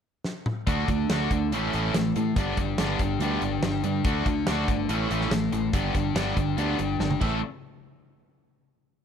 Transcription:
0.24 snare
0.46 mid tom
0.67 fingered electric bass D2, overdriven electric guitar D3 A3 D4, distorted electric guitar D3 D4 F#4, kick, closed hi-hat
0.88 fingered electric bass D2, overdriven electric guitar D3 A3, distorted electric guitar D3 D4, kick, closed hi-hat
1.10 fingered electric bass D2, distorted electric guitar D3 D4 F#4, overdriven electric guitar D3 A3 D4, snare, closed hi-hat
1.31 fingered electric bass D2, distorted electric guitar D3 D4, overdriven electric guitar D3 A3, kick, closed hi-hat
1.52 fingered electric bass A1, distorted electric guitar A2 A3 C#4, overdriven electric guitar A2 E3 A3, closed hi-hat
1.73 fingered electric bass A1, distorted electric guitar A2 A3 C#4, overdriven electric guitar A2 E3 A3, closed hi-hat
1.94 fingered electric bass A1, distorted electric guitar A2 A3, overdriven electric guitar A2 E3, snare, closed hi-hat
2.16 distorted electric guitar A2 A3, fingered electric bass A2, overdriven electric guitar A2 E3, closed hi-hat
2.36 fingered electric bass G1, overdriven electric guitar G2 D3 G3, distorted electric guitar G3 B3 D4, kick, closed hi-hat
2.57 fingered electric bass G1, overdriven electric guitar G2 D3, distorted electric guitar G3 D4, kick, closed hi-hat
2.78 fingered electric bass G1, overdriven electric guitar G2 D3 G3, distorted electric guitar G3 B3 D4, snare, closed hi-hat
2.99 fingered electric bass G1, overdriven electric guitar G2 D3, distorted electric guitar G3 D4, kick, closed hi-hat
3.20 fingered electric bass D2, overdriven electric guitar G2 D3 G3, distorted electric guitar G3 B3 D4, closed hi-hat
3.42 fingered electric bass G1, overdriven electric guitar G2 D3, distorted electric guitar G3 D4, closed hi-hat
3.63 fingered electric bass G1, overdriven electric guitar G2 D3, distorted electric guitar G3 D4, snare, closed hi-hat
3.83 fingered electric bass G2, overdriven electric guitar G2 D3, distorted electric guitar G3 D4, closed hi-hat
4.04 fingered electric bass D2, distorted electric guitar D3 D4 F#4, overdriven electric guitar D3 A3 D4, kick, closed hi-hat
4.26 fingered electric bass D2, overdriven electric guitar D3 A3, distorted electric guitar D3 D4, kick, closed hi-hat
4.47 fingered electric bass D2, overdriven electric guitar D3 A3 D4, distorted electric guitar D3 D4 F#4, snare, closed hi-hat
4.68 fingered electric bass G1, overdriven electric guitar D3 A3, distorted electric guitar D3 D4, kick, closed hi-hat
4.89 fingered electric bass A1, overdriven electric guitar A2 E3 A3, distorted electric guitar A2 A3 C#4, closed hi-hat
5.10 fingered electric bass A1, overdriven electric guitar A2 E3 A3, distorted electric guitar A2 A3 C#4, closed hi-hat
5.21 snare
5.31 fingered electric bass A1, overdriven electric guitar A2 E3, distorted electric guitar A2 A3, snare, closed hi-hat
5.52 fingered electric bass A1, distorted electric guitar A2 A3, overdriven electric guitar A2 E3, closed hi-hat
5.73 fingered electric bass G1, overdriven electric guitar G2 D3 G3, distorted electric guitar G3 B3 D4, kick, closed hi-hat
5.95 fingered electric bass G1, overdriven electric guitar G2 D3, distorted electric guitar G3 D4, kick, closed hi-hat
6.15 fingered electric bass G1, overdriven electric guitar G2 D3 G3, distorted electric guitar G3 B3 D4, snare, closed hi-hat
6.37 fingered electric bass G1, overdriven electric guitar G2 D3, distorted electric guitar G3 D4, kick, closed hi-hat
6.57 fingered electric bass D2, overdriven electric guitar G2 D3 G3, distorted electric guitar G3 B3 D4, closed hi-hat
6.79 fingered electric bass G1, overdriven electric guitar G2 D3, distorted electric guitar G3 D4, closed hi-hat
7.00 fingered electric bass G1, overdriven electric guitar G2 D3, distorted electric guitar G3 D4, snare
7.11 high tom
7.20 fingered electric bass A1, overdriven electric guitar A2 E3 A3, distorted electric guitar A2 A3 C#4 E4 A4, kick, crash

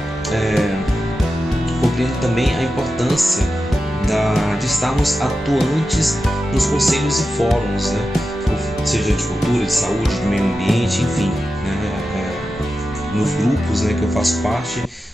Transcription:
Already playing: picked electric bass D2, twelve-string acoustic guitar D3 A3 D4 G4, overdriven electric guitar D3 G3 D4 A4, tonewheel organ A4 D5 G5 D6
0.25 twelve-string acoustic guitar A3 D4 G4, grand piano G4 A4 D5, ride
0.57 twelve-string acoustic guitar D3 A3 D4 G4, snare, ride
0.88 picked electric bass A1, overdriven electric guitar G3, kick, ride
1.19 picked electric bass E2, twelve-string acoustic guitar E2 B2 E3 B3 E4 F#4, grand piano F#4 B4 E5, tonewheel organ B4 E5 F#5 E6, kick, crash
1.51 picked electric bass B1, overdriven electric guitar F#4, kick, ride
1.83 twelve-string acoustic guitar E3 B3 E4 F#4, snare, ride
2.13 twelve-string acoustic guitar E3 B3 E4 F#4, overdriven electric guitar F#3, ride
2.46 picked electric bass E2, twelve-string acoustic guitar E3 B3 E4 F#4, kick, ride
2.78 twelve-string acoustic guitar E3 B3 E4 F#4, grand piano F#4 B4 E5, ride
3.10 twelve-string acoustic guitar E3 B3 E4 F#4, overdriven electric guitar F#3, snare, ride
3.40 picked electric bass E2, overdriven electric guitar B3, kick, ride
3.72 picked electric bass D2, twelve-string acoustic guitar D3 G3 D4 A4, grand piano G4 A4 D5, tonewheel organ A4 D5 G5 D6, kick, ride
4.04 picked electric bass A1, overdriven electric guitar A4, kick, ride
4.35 twelve-string acoustic guitar D3, overdriven electric guitar D4, snare, ride
4.39 twelve-string acoustic guitar G3 D4 A4
4.67 overdriven electric guitar D3, twelve-string acoustic guitar G3 D4 A4, ride
4.98 picked electric bass D2, twelve-string acoustic guitar D3 G3, kick, ride
5.03 twelve-string acoustic guitar D4 A4
5.30 twelve-string acoustic guitar G3 D4 A4, grand piano G4 A4 C5, ride
5.60 twelve-string acoustic guitar D3 G3 D4, snare, ride
5.64 twelve-string acoustic guitar A4
5.93 picked electric bass A1, overdriven electric guitar G3, kick, ride
6.09 snare
6.24 picked electric bass G1, twelve-string acoustic guitar G2 D3 G3 B3 D4 G4, grand piano G4 B4 D5, tonewheel organ B4, pedal steel guitar B4, kick, ride
6.43 pedal steel guitar A4
6.56 picked electric bass D2, pedal steel guitar E4, overdriven electric guitar G4, kick, ride
6.75 pedal steel guitar B4
6.87 twelve-string acoustic guitar G3 B3 D4 G4, pedal steel guitar A4, snare, ride
7.06 pedal steel guitar E4
7.18 twelve-string acoustic guitar B3 D4 G4, pedal steel guitar G4, ride
7.22 twelve-string acoustic guitar G3
7.50 picked electric bass G1, twelve-string acoustic guitar G3 B3 D4 G4, kick, ride
7.83 twelve-string acoustic guitar G3 B3 D4 G4, grand piano G4 B4 D5, ride
8.15 twelve-string acoustic guitar G3 B3 D4 G4, snare, ride
8.47 picked electric bass D2, twelve-string acoustic guitar D3 G3 D4 A4, grand piano G4 A4 D5, tonewheel organ A4, kick, ride
8.78 picked electric bass D2, overdriven electric guitar D3, ride
9.10 picked electric bass A1, overdriven electric guitar G4, kick, ride
9.42 twelve-string acoustic guitar D3 G3 D4 A4, snare, ride
9.73 overdriven electric guitar D3, twelve-string acoustic guitar G3 D4 A4, ride
10.05 picked electric bass B1, overdriven electric guitar B2, twelve-string acoustic guitar F#3 B3 E4, grand piano F#4 B4 E5, tonewheel organ B4 E5 F#5 E6, kick, ride
10.09 twelve-string acoustic guitar F#4
10.37 grand piano F#4 B4 E5 B5, twelve-string acoustic guitar F#4, ride
10.42 twelve-string acoustic guitar B3 E4
10.53 grand piano A5
10.68 picked electric bass A2, overdriven electric guitar E3, twelve-string acoustic guitar F#3, grand piano F#5, snare, ride
10.72 twelve-string acoustic guitar B3 E4 F#4
10.84 picked electric bass F#2, grand piano E5
11.00 picked electric bass E2, overdriven electric guitar B3, snare
11.16 picked electric bass D2, snare
11.32 picked electric bass D2, twelve-string acoustic guitar D3, tonewheel organ A4 D5 F#5 C6
11.36 twelve-string acoustic guitar A3 C4 F#4
11.66 overdriven electric guitar A3
11.97 twelve-string acoustic guitar D3 A3 C4 F#4
12.31 twelve-string acoustic guitar A3 C4 F#4
12.59 picked electric bass D2, twelve-string acoustic guitar D3 A3 B3 F#4, tonewheel organ A4 F#5 B5
12.94 overdriven electric guitar F#4
13.24 picked electric bass D3, twelve-string acoustic guitar D3 A3 B3 F#4
13.55 picked electric bass E2, twelve-string acoustic guitar E2 B2 E3 G3 B3 F#4, tonewheel organ G3 E5
13.88 overdriven electric guitar E2
14.20 overdriven electric guitar G3
14.51 twelve-string acoustic guitar E3 G3 B3 F#4
14.82 twelve-string acoustic guitar E4

